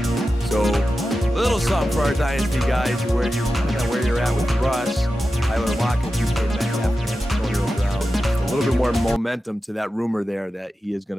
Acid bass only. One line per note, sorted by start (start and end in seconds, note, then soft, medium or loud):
0.00 0.19 A#2 medium
0.17 0.29 A#3 loud
0.27 0.35 A#1 medium
0.41 0.46 A#2 medium
0.64 0.70 G#3 loud
0.74 0.99 A#2 medium
0.98 1.12 A#3 loud
1.11 1.17 A#1 medium
1.21 1.28 A#2 medium
1.45 1.52 G#3 loud
1.58 1.83 A#2 medium
1.81 1.93 A#3 loud
1.92 1.99 A#1 medium
2.05 2.10 A#2 medium
2.15 2.22 A#2 medium
2.38 2.46 G#3 loud
2.52 2.76 A#2 medium
2.75 2.81 A#3 loud
2.85 2.96 A#2 medium
2.98 3.04 A#2 medium
3.22 3.28 G#3 medium
3.32 3.57 A#2 medium
3.56 3.63 A#3 loud
3.69 3.77 A#2 medium
3.79 3.86 A#2 medium
4.03 4.10 G#3 loud
4.16 4.41 A#2 medium
4.39 4.45 A#3 loud
4.50 4.60 A#2 medium
4.63 4.68 A#2 medium
4.86 4.92 G#3 loud
4.96 5.21 A#2 medium
5.20 5.27 A#3 loud
5.33 5.41 A#2 medium
5.43 5.50 A#2 medium
5.67 5.74 G#3 loud
5.80 6.05 A#2 medium
6.03 6.09 A#3 loud
6.13 6.24 A#2 medium
6.27 6.32 A#2 medium
6.50 6.56 G#3 loud
6.60 6.85 A#2 medium
6.84 6.91 A#3 loud
6.97 7.05 A#2 medium
7.07 7.14 A#2 medium
7.31 7.38 G#3 loud
7.44 7.69 A#2 medium
7.67 7.73 A#3 loud
7.77 7.88 A#2 medium
7.91 7.96 A#2 medium
8.14 8.20 G#3 loud
8.24 8.49 A#2 medium
8.48 8.55 A#3 loud
8.61 8.69 A#2 medium
8.71 8.78 A#2 medium
8.95 8.99 A#2 loud
9.08 9.16 C#3 medium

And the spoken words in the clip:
So little something for our dynasty guys. Where you depend on where you're at with Russ. Tyler Lockett, DK Metcalf, and Antonio Brown. There's just a little bit more momentum to that rumor there that he is going